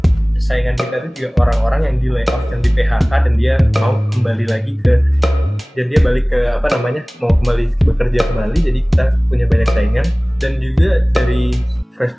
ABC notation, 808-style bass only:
X:1
M:4/4
L:1/16
Q:"Swing 16ths" 1/4=81
K:Db
V:1 name="808-style bass" clef=bass
A,,,4 z3 A,,,4- A,,, C,, A,,, A,,,2 | D,,3 A,,6- A,, D,,3 A,, z2 | E,,,4 z3 E,,,3 D,,,4 E,,,2 | B,,,3 B,,,6- B,,, B,,,6 |]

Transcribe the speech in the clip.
Saingan kita itu juga orang-orang yang di layoff yang di PHK dan dia mau kembali lagi ke dan dia balik ke apa namanya mau kembali bekerja kembali jadi kita punya banyak saingan. Dan juga dari fresh